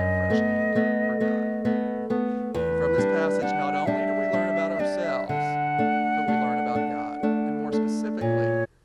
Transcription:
Already playing: F#2 D#5
0.30 A3 B3
0.75 A3 B3
1.20 A3 B3
1.65 A3 B3
2.10 A3 B3
2.54 E2 B4
2.98 G3 D4
3.42 G3 D4 F#5
3.86 G3 D4 E5
4.33 G3 D4
4.79 G3 D4 D5
5.04 E5
5.28 D3 F#5
5.78 A3 D4
6.28 A3 D4
6.75 A3 D4
7.23 A3 D4
7.72 A3 D4
8.21 A#2 C#5

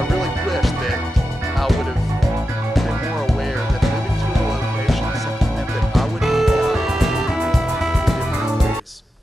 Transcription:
Already playing: D4 B4 F#5
0.09 E1 G3 D4 F#4, kick, closed hi-hat
0.24 closed hi-hat
0.35 E2 G3 D4 F#4, closed hi-hat
0.51 G3 D4 G4, closed hi-hat
0.63 E1, muted clean electric guitar stroke, kick, snare, clap
0.76 G3 D4 F#4, closed hi-hat
0.88 E2 G3 D4 F#4, closed hi-hat
1.04 muted clean electric guitar stroke, closed hi-hat
1.16 E1, kick, closed hi-hat
1.29 muted clean electric guitar stroke, closed hi-hat
1.41 E2 G3 D4 F#4, closed hi-hat
1.56 muted clean electric guitar stroke, kick, closed hi-hat
1.68 E2 G3 D4 F#4, kick, snare, clap
1.83 muted clean electric guitar stroke, closed hi-hat
1.95 G#1, muted clean electric guitar stroke, open hi-hat
2.09 G3 D4 F#4, closed hi-hat
2.22 A1 C#4 E4 G4 B4 C#5 G5, kick, closed hi-hat
2.37 closed hi-hat
2.48 A2 C#4 G4 B4, closed hi-hat
2.62 C#4 G4 C#5, closed hi-hat
2.75 A1, muted clean electric guitar stroke, kick, snare, clap
2.89 C#4 G4 B4, closed hi-hat
3.02 A2 C#4 G4 B4, closed hi-hat
3.16 muted clean electric guitar stroke, snare, closed hi-hat
3.29 A1, kick, closed hi-hat
3.42 muted clean electric guitar stroke, closed hi-hat
3.55 A2 C#4 G4 B4, closed hi-hat
3.69 muted clean electric guitar stroke, kick, closed hi-hat
3.81 A2 C#4 G4 B4, kick, snare, clap
3.95 muted clean electric guitar stroke, closed hi-hat
4.07 G#1, muted clean electric guitar stroke, open hi-hat
4.22 C#4 G4 B4, closed hi-hat
4.34 A1 C#4 G4 B4, kick, closed hi-hat
4.50 closed hi-hat
4.60 A2 C#4 G4 B4, closed hi-hat
4.74 C#4 G4 C#5, closed hi-hat
4.87 A1, muted clean electric guitar stroke, kick, snare, clap
5.02 C#4 G4 B4, closed hi-hat
5.14 A2 C#4 G4 B4, closed hi-hat
5.29 muted clean electric guitar stroke, closed hi-hat
5.41 A1, kick, closed hi-hat
5.55 muted clean electric guitar stroke, closed hi-hat
5.67 A2 C#4 G4 B4, closed hi-hat
5.82 muted clean electric guitar stroke, kick, closed hi-hat
5.95 A2, muted clean electric guitar stroke, kick, snare, clap
6.09 muted clean electric guitar stroke, closed hi-hat
6.20 D#1 C#4 G4 A4 B4, open hi-hat
6.34 muted clean electric guitar stroke, closed hi-hat
6.46 E1 D4 E4 G4 B4 E5, kick, crash, shaker
6.62 closed hi-hat, shaker
6.73 E2 D4 G4 C#5, closed hi-hat
6.87 E2 D4 G4 B4, closed hi-hat, shaker
7.00 E1 D4 G4 B4, kick, snare, clap, shaker
7.15 muted clean electric guitar stroke, closed hi-hat, shaker
7.27 E2 E4, muted clean electric guitar stroke, closed hi-hat
7.40 D4 G4 B4, closed hi-hat, shaker
7.54 E1 G4 G5, kick, closed hi-hat, shaker
7.68 D4 G4 B4, closed hi-hat, shaker
7.80 E2 E4, muted clean electric guitar stroke, closed hi-hat
7.94 muted clean electric guitar stroke, kick, closed hi-hat, shaker
8.07 E1, muted clean electric guitar stroke, kick, snare, clap, shaker
8.20 D4 G4 B4, closed hi-hat, shaker
8.32 A2 C#4 D4 G4 A4 A5, open hi-hat, shaker
8.48 muted clean electric guitar stroke, closed hi-hat, shaker
8.55 D4
8.60 C#4 G4 A4, kick, closed hi-hat, shaker
8.74 closed hi-hat, shaker

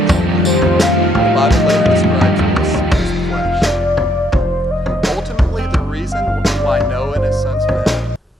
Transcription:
Already playing: G3 A#3 D4 F4 A4
0.08 F2 D#3 F3 A3 D#4 F4 G4, kick, floor tom, tambourine
0.27 F4
0.43 F4 G4 C5, tambourine
0.48 D#4
0.62 F2 F4, floor tom
0.79 F3 A3 D#4 F4 G4 F5, snare, tambourine
0.97 F4
1.15 A2 F4 G4, floor tom
1.19 D#4
1.33 F4
1.49 F3 A3 D#4 F4 D#5, kick, snare
1.54 G4
1.68 F4, snare
1.84 F2 F4 G4, high tom
1.89 D#4
2.03 F4, high tom
2.19 G2 F3 A3 D#4 F4 G4, mid tom
2.39 F4, mid tom
2.54 D#2 F4 G4, floor tom
2.59 D#4
2.74 F4, floor tom
2.92 F1, kick, floor tom, crash
2.99 F4
3.30 F5
3.45 F1
3.62 F1 D5, snare
3.97 floor tom
4.32 F1 C5, kick, floor tom
4.71 D#5
4.86 floor tom
5.03 snare
5.39 F1, kick, floor tom
5.59 C4
5.74 G1, kick, floor tom
6.12 F5
6.27 G1
6.45 G1 D5, snare
6.80 floor tom
7.15 G1 C5
7.53 D#5
7.69 floor tom
7.86 A#1, snare

